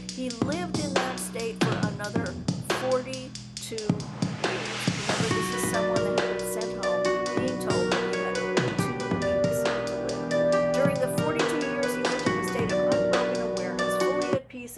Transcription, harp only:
Already playing: B4
5.31 F#4
5.53 B4
5.74 D5
5.96 A#4
6.18 B4
6.83 D5
7.05 F#4
7.26 B4
7.70 A#4
7.92 B4
8.13 C#5
8.35 B4
8.57 B4
8.79 G4
9.00 B4
9.22 D5
9.44 A#4
9.65 B4
10.31 D5
10.53 G4
10.74 B4
11.18 A#4
11.40 B4
11.62 C#5
11.83 B4
12.05 B4
12.26 F#4
12.48 B4
12.70 D5
12.92 A#4
13.13 B4
13.79 D5
14.01 F#4
14.22 B4

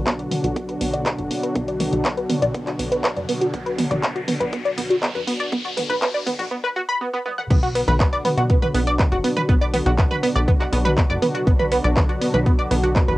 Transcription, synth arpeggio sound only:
0.06 B3
0.19 D5
0.31 B3
0.44 F#4
0.56 B3
0.68 B4
0.81 B3
0.93 D5
1.06 B3
1.18 F#4
1.30 B3
1.43 B4
1.55 B3
1.68 D5
1.80 B3
1.93 F#4
2.05 B3
2.17 B4
2.30 B3
2.42 D5
2.55 B3
2.67 F#4
2.79 B3
2.92 B4
3.04 B3
3.17 D5
3.29 B3
3.41 F#4
3.54 B3
3.66 B4
3.78 B3
3.91 D5
4.03 B3
4.16 F#4
4.28 B3
4.40 B4
4.53 B3
4.65 D5
4.78 B3
4.90 F#4
5.02 B3
5.15 B4
5.27 B3
5.40 D5
5.52 B3
5.64 F#4
5.77 B3
5.89 B4
6.01 B3
6.14 D5
6.26 B3
6.39 F#4
6.51 B3
6.64 B4
6.76 F#4
6.89 B5
7.01 B3
7.13 B3
7.26 B3
7.38 F#5
7.50 B3 B4
7.63 F#4 F#5
7.75 B3 B4
7.88 B4 B5
8.00 B3 B4
8.12 D5 D6
8.25 B3 B4
8.37 F#4 F#5
8.49 B3 B4
8.62 B4 B5
8.74 B3 B4
8.87 D5 D6
8.99 B3 B4
9.12 F#4 F#5
9.24 B3 B4
9.36 B4 B5
9.49 B3 B4
9.61 D5 D6
9.74 B3 B4
9.86 F#4 F#5
9.98 B3 B4
10.11 B4 B5
10.23 B3 B4
10.36 D5 D6
10.48 B3 B4
10.60 F#4 F#5
10.73 B3 B4
10.85 B4 B5
10.97 B3 B4
11.10 D5 D6
11.22 B3 B4
11.35 F#4 F#5
11.47 B3 B4
11.59 B4 B5
11.72 B3 B4
11.84 D5 D6
11.97 B3 B4
12.09 F#4 F#5
12.21 B3 B4
12.34 B4 B5
12.46 B3 B4
12.59 D5 D6
12.71 B3 B4
12.84 F#4 F#5
12.96 B3 B4
13.08 B4 B5

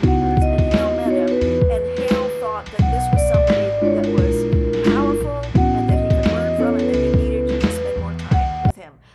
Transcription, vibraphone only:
0.08 F#5
0.42 D#5
1.10 C#5
1.31 B4
2.82 F#5
3.16 D5
3.85 C#5
4.07 A#4
5.57 F#5
5.92 D#5
6.27 D#5
6.60 C#5
6.82 B4
8.34 F#5

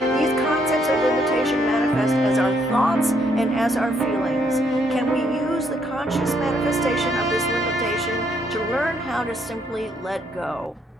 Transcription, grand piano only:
Already playing: F3 F4 G4 A4
0.93 F4 G4 A4
1.93 C3
2.95 C4 D4 D#4
3.99 C4 D4 D#4
5.07 C4 D4 D#4
6.07 A#1
6.11 F2 D3
6.19 F3
6.24 A#3
6.28 D4

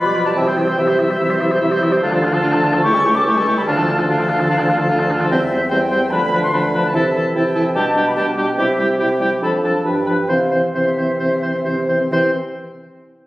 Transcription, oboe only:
0.06 D5
0.15 B4
0.26 D5
0.37 E5
0.48 C5
0.57 E5
0.68 C5
0.79 E5
0.88 C5
0.99 E5
1.11 C5
1.20 E5
1.30 C5
1.41 E5
1.51 C5
1.61 E5
1.72 C5
1.83 E5
1.93 C5
2.03 F4
2.13 A4
2.24 F4
2.34 A4
2.42 F4
2.53 A4
2.64 F4
2.74 A4
2.85 G4
2.94 A4
3.05 G4
3.17 A4
3.26 G4
3.37 A4
3.47 G4
3.58 A4
3.68 F4
3.78 A4
3.89 F4
3.99 A4
4.10 F4
4.20 A4
4.30 F4
4.40 A4
4.50 F4
4.59 A4
4.69 F4
4.79 A4
4.90 F4
5.00 A4
5.11 F4
5.21 A4
5.32 C5
5.51 C5
5.70 C5
5.91 C5
6.12 B4
6.33 B4
6.53 B4
6.74 B4
6.96 A4
7.16 A4
7.35 A4
7.55 A4
7.76 G4
7.96 G4
8.17 G4
8.37 G4
8.58 G4
8.79 G4
8.99 G4
9.21 G4
9.43 A4
9.64 A4
9.85 B4
10.06 B4
10.28 C5
10.51 C5
10.75 C5
10.98 C5
11.19 C5
11.42 C5
11.65 C5
11.88 C5
12.13 C5

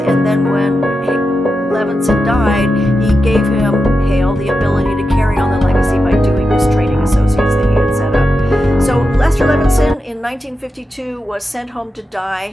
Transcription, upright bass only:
2.08 C#2
2.33 C#2
2.58 C#2
2.84 B1
3.09 C#2
3.34 C#2
3.59 C#2
3.84 F#1
4.36 F#1
4.61 F#1
4.86 F#1
5.10 F#1
5.36 F#1
5.61 F#1
5.86 F#1
6.11 G#1
6.37 G#1
6.62 G#1
6.87 F#1
7.12 G#1
7.37 G#1
7.63 G#1
7.88 G#1
8.13 F#1
8.39 F#1
8.64 F#1
8.89 E1
9.14 F#1
9.39 F#1
9.64 F#1
9.90 F#1

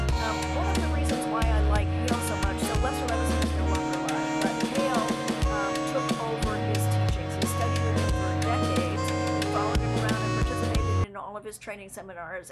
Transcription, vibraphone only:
Already playing: F3 F4 G#4 D#5
0.07 D#4 A#4 C#5 F#5
1.07 D#4 A#4 C#5 F#5
2.74 C#4 D#4 A#4 F#5
3.74 D#4 A#4 C#5 F#5
4.74 D#4 A#4 C#5 F#5
5.40 D#4 A#4 C#5 F#5
6.40 D#4 A#4 C#5 F#5
8.07 D#4 A#4 C#5 F#5
9.08 D#4 A#4 C#5 F#5
9.74 D#4 A#4 C#5 F#5
10.41 D#4 A#4 C#5 F5
10.74 F#3 C#4 F4 A#4

